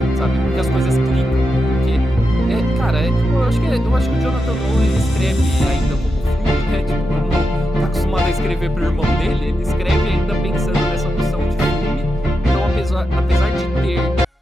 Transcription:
Already playing: C2 C3 F3 C4 G4 C5
0.03 C3 G3 G4 C5 F5
0.24 C3 G3 F4 G4 G5
0.46 C2 C3 G4 C5 F5
0.67 C3 F4 G4 G5
0.88 C3 G3 G4 C5 F5
1.10 C2 C4 F4 G4 G5
1.32 C2 C3 G4 C5 F5
1.53 C3 G3 F4 G4 G5
1.74 C3 G4 C5 F5
1.95 C2 C4 F4 G4 G5
2.17 A#1 A#2 A#3 C4 F4 C5 C6, taiko, cymbal swell
2.38 A#3 F4 A#4 A#5, taiko low
2.60 A#2 C4 C5 C6
2.82 A#2 F4 A#4 A#5
3.03 A#2 A#3 C4 C5 C6
3.24 A#2 F4 A#4 A#5
3.46 A#3 C4 A#4 C5 C6
3.68 A#3 F4 A#4 A#5
3.88 C2 C3 E3 G3 C4 E4 G4 C5 E5
4.11 C3 E4 E5 G5
4.31 C3 G3 G4 C5 E5
4.53 C2 C4 E4 E5 G5
4.74 C2 C3 G4 C5 E5, taiko high
4.96 C3 G3 E4 E5 G5, taiko low-mid
5.17 C3 G4 C5 E5, taiko high
5.38 C2 C4 E4 E5 G5, taiko low
5.59 D1 D2 D3 F3 A3 F4 A4 D5 F5, taiko, impact
5.81 D3 A3 D4 F4 A4, taiko low
6.03 D2
6.24 D2 D3 F3 D4 F4 A4
6.45 D2 D3 F4 A4 F5
6.67 D2 D3 F3 D4 F4 A4
6.88 D2 D3 A3 F4 D5
7.09 D3 A3 D4 F4 A4
7.30 D2 D3 F4 A4 F5
7.53 D3
7.74 D2 D3 A3 F4 D5
7.94 D2 D3 D4 F4 A4
8.16 D2 D3 F4 A4 F5
8.38 D3 A3 D4 F4 A4
8.62 D3
8.80 D2 D3 D4 F4 A4
9.02 D1 D2 D3 F3 A3 F4 A4 D5 F5, taiko
9.24 D3 A3 D4 F4 A4, taiko low
9.46 D2
9.66 D2 D3 F3 D4 F4 A4
9.88 D2 D3 F4 A4 F5
10.09 D2 D3 F3 D4 F4 A4
10.31 D2 D3 A3 F4 D5
10.52 D3 A3 D4 F4 A4
10.74 D2 D3 F4 A4 F5
10.97 D3
11.17 D2 D3 A3 F4 D5
11.38 D2 D3 D4 F4 A4
11.59 D2 D3 F4 A4 F5
11.81 D3 A3 D4 F4 A4
12.04 D3
12.24 D2 D3 D4 F4 A4
12.43 C2 C3 F3 G3 F4 C5 F5, taiko
12.67 C3 G3 F4 G4, taiko low
12.89 C2
13.11 C2 C3 F3 F4 G4
13.31 C2 C3 F4 C5 F5
13.53 C2 C3 F3 F4 G4
13.75 C2 C3 G3 F4 G4 C5
13.96 C3 G3 F4 G4
14.18 C2 C3 F4 C5 F5

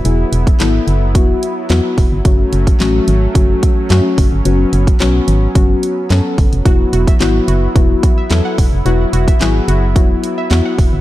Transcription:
Already playing: F#3 B3 E4
0.05 E1 F#3 B3 E4 G#4, closed hi-hat
0.32 E1, closed hi-hat
0.47 kick, closed hi-hat
0.60 G#1 F#3 B3 E4 A4, snare, clap, closed hi-hat
0.87 F#1, closed hi-hat
1.15 E1 F#3 B3 E4 F#4, kick, closed hi-hat
1.43 closed hi-hat
1.70 E2 F#3 B3 E4 F#4, snare, clap, closed hi-hat
1.98 E1, kick, open hi-hat
2.12 G1
2.25 F#1 F#3 A3 C#4 F#4, kick, closed hi-hat
2.53 F#1, closed hi-hat
2.67 kick, closed hi-hat
2.80 A1 F#3 A3 C#4 F#4, snare, clap, closed hi-hat
3.08 G#1, closed hi-hat
3.35 F#1 F#3 A3 C#4 F#4, kick, closed hi-hat
3.63 kick, closed hi-hat
3.90 F#2 F#3 A3 C#4 F#4, snare, clap, closed hi-hat
4.18 F#1, kick, open hi-hat
4.32 G1
4.45 F#1 F#3 B3 C#4 F#4, closed hi-hat
4.73 F#1, closed hi-hat
4.87 kick, closed hi-hat
5.00 B1 F#3 B3 C#4 F#4, snare, clap, closed hi-hat
5.28 G#1, closed hi-hat
5.55 F#1 F#3 B3 C#4 F#4, kick, closed hi-hat
5.83 closed hi-hat
6.10 F#2 F#3 B3 C#4 A4, snare, clap, closed hi-hat
6.38 F#1, kick, open hi-hat
6.53 F1, closed hi-hat
6.65 E1 F#3 B3 E4 F#4, kick, closed hi-hat
6.93 E1 F#4, closed hi-hat
7.07 E5, kick, closed hi-hat
7.20 G#1 F#3 B3 E4 F#4, snare, clap, closed hi-hat
7.48 F#1 F#4, closed hi-hat
7.75 E1 F#3 B3 E4 F#4, kick, closed hi-hat
8.03 kick, closed hi-hat
8.18 E5
8.30 E2 F#3 B3 E4 A4, snare, clap, closed hi-hat
8.45 F#5
8.58 E1, kick, open hi-hat
8.73 F1
8.85 E1 F#3 B3 E4 F#4, closed hi-hat
9.13 E1 F#4, closed hi-hat
9.28 E5, kick, closed hi-hat
9.41 G#1 F#3 B3 E4 F#4 G#4, snare, clap, closed hi-hat
9.68 F#1 F#4, closed hi-hat
9.96 E1 F#3 B3 E4 F#4, kick, closed hi-hat
10.24 closed hi-hat
10.38 E5
10.51 E2 F#3 B3 E4 F#4, snare, clap, closed hi-hat
10.65 F#5
10.78 E1, kick, open hi-hat
10.93 G1

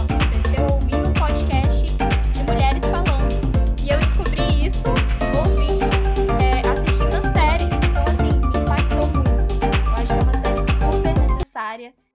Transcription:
0.09 D2 D3 A3 D4 F4 A4 G5, kick, clap, closed hi-hat, high conga, shaker
0.21 kick, clap, closed hi-hat, shaker
0.33 D2, closed hi-hat, shaker
0.45 D2, cross-stick, open hi-hat, shaker
0.57 D2 D3 A3 D4 F4 A4 F5, closed hi-hat, mid tom, shaker
0.68 kick, closed hi-hat, shaker
0.81 D#2, closed hi-hat, high conga, shaker
0.92 D2 D3 A3 D4 F4 A4 D5, open hi-hat, shaker
1.05 D2, closed hi-hat, mid tom, shaker
1.16 kick, clap, closed hi-hat, high conga, shaker
1.28 D2 D3 A3 D4 F4 A4 D5, clap, closed hi-hat, shaker
1.40 D2, open hi-hat, shaker
1.52 D2, closed hi-hat, mid tom, high conga, shaker
1.63 G2 A#3 D4 G4 A#4 D5, kick, closed hi-hat, shaker
1.76 G1, shaker
1.87 G1, open hi-hat, shaker
2.00 G1 G2 A#3 D4 G4 A#4 G5, clap, closed hi-hat, high conga, shaker
2.11 kick, clap, closed hi-hat, shaker
2.24 G1, closed hi-hat, shaker
2.35 G1, open hi-hat, high conga, shaker
2.47 G1 G2 A#3 D4 G4 A#4 F5, closed hi-hat, mid tom, shaker
2.59 kick, closed hi-hat, shaker
2.71 A1, cross-stick, open hi-hat, high conga, shaker
2.83 G1 G2 A#3 D4 G4 A#4 D5, open hi-hat, shaker
2.95 G1, closed hi-hat, shaker
3.07 kick, clap, closed hi-hat, high conga, shaker
3.19 G1 G2 A#3 D4 G4 A#4 D5, closed hi-hat, mid tom, shaker
3.29 G1, open hi-hat, shaker
3.43 G1, closed hi-hat, mid tom, high conga, shaker
3.53 A3 C4 F4 A4 C5, kick, closed hi-hat, shaker
3.66 F1, closed hi-hat, shaker
3.78 F1, open hi-hat, shaker
3.91 F1 A3 C4 F4 A4 D#5, kick, clap, closed hi-hat, high conga, shaker
4.02 kick, clap, closed hi-hat, shaker
4.14 F1, closed hi-hat, shaker
4.26 F1, cross-stick, open hi-hat, shaker
4.38 F1 A3 C4 F4 A4 D5, closed hi-hat, mid tom, shaker
4.49 kick, closed hi-hat, shaker
4.62 D#1, closed hi-hat, high conga, shaker
4.73 F1, open hi-hat, shaker
4.86 F1 A3 C4 F4 A4 C5, closed hi-hat, mid tom, shaker
4.97 kick, clap, closed hi-hat, high conga, shaker
5.10 F1, clap, closed hi-hat, shaker
5.20 D#1 A3 C4 F4 A4 D#5, open hi-hat, shaker
5.33 F1, closed hi-hat, mid tom, high conga, shaker
5.44 G2 A#3 D4 G4 A#4 D5, kick, closed hi-hat, crash, shaker
5.57 G1 D6, shaker
5.68 G1 G4, open hi-hat, shaker
5.81 G1 G2 A#3 D4 G4 A#4 G5, clap, closed hi-hat, high conga, shaker
5.92 G4, kick, clap, closed hi-hat, shaker
6.05 G1 G5, closed hi-hat, shaker
6.16 G1 G4, open hi-hat, high conga, shaker
6.28 G1 G2 A#3 D4 G4 A#4 F5 D6, closed hi-hat, mid tom, shaker
6.39 G4, kick, closed hi-hat, shaker
6.52 A1 G5, cross-stick, open hi-hat, high conga, shaker
6.64 G1 G2 A#3 D4 G4 A#4 D5, open hi-hat, shaker
6.76 G1 G5, closed hi-hat, shaker
6.87 G4, kick, clap, closed hi-hat, high conga, shaker
7.00 G1 G2 A#3 D4 G4 A#4 D5 D6, closed hi-hat, mid tom, shaker
7.11 G1 G4, open hi-hat, shaker
7.24 G1 G5, closed hi-hat, mid tom, high conga, shaker
7.35 D3 A3 D4 F4 A4 D5, kick, closed hi-hat, shaker
7.48 D2 F5, closed hi-hat, shaker
7.59 D2 F4, open hi-hat, shaker
7.71 D2 D3 A3 D4 F4 A4 G5 D6, kick, clap, closed hi-hat, high conga, shaker
7.83 F4, kick, clap, closed hi-hat, shaker
7.95 D2 F5, closed hi-hat, shaker
8.06 D2 F4, cross-stick, open hi-hat, shaker
8.19 D2 D3 A3 D4 F4 A4 F5, closed hi-hat, mid tom, shaker
8.30 F4, kick, closed hi-hat, shaker
8.43 D#2 D6, closed hi-hat, high conga, shaker
8.54 D2 D3 A3 D4 F4 A4 D5, open hi-hat, shaker
8.67 D2 F5, closed hi-hat, mid tom, shaker
8.78 F4, kick, clap, closed hi-hat, high conga, shaker
8.91 D2 D3 A3 D4 F4 A4 D5 F5, clap, closed hi-hat, shaker
9.01 D2 F4, open hi-hat, shaker
9.14 D2 D6, closed hi-hat, mid tom, high conga, shaker
9.26 G2 A#3 D4 G4 A#4 D5, kick, closed hi-hat, shaker
9.38 G1 G5, shaker
9.49 G1 G4, open hi-hat, shaker
9.62 G1 G2 A#3 D4 G4 A#4 G5, clap, closed hi-hat, high conga, shaker
9.73 G4, kick, clap, closed hi-hat, shaker
9.85 G1 D6, closed hi-hat, shaker
9.97 G1 G4, open hi-hat, high conga, shaker
10.10 G1 G2 A#3 D4 G4 A#4 F5 G5, closed hi-hat, mid tom, shaker
10.21 G4, kick, closed hi-hat, shaker
10.33 A1 G5, cross-stick, open hi-hat, high conga, shaker
10.45 G1 G2 A#3 D4 G4 A#4 D5, open hi-hat, shaker
10.57 G1 D6, closed hi-hat, shaker
10.68 G4, kick, clap, closed hi-hat, high conga, shaker
10.81 G1 G2 A#3 D4 G4 A#4 D5 G5, closed hi-hat, mid tom, shaker
10.92 G1 G4, open hi-hat, shaker
11.05 G1 G5, closed hi-hat, mid tom, high conga, shaker
11.16 A3 C4 F4 A4 C5, kick, closed hi-hat, shaker
11.28 F1 C6, closed hi-hat, shaker
11.40 F1 F4, open hi-hat, shaker

